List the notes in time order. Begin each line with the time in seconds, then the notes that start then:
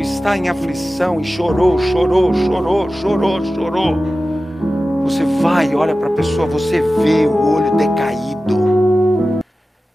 Already playing: C#2 G#2 G#3 C#4
0.16 C#4
0.61 E3
1.05 G#2 E4
1.48 C#2 F#4
2.28 E3 G#3 C#4
2.65 E4
3.06 E3 G#3 C#4
3.84 E2 D#4
4.60 E3 G#3 C#4
5.38 E3 G#3 C#4
5.80 G#4
6.18 E2 A4
6.96 E3 G#3 E4
7.34 G#4
7.72 E3 G#3 E4
8.45 G#2 F#4
9.16 E3 B3 E4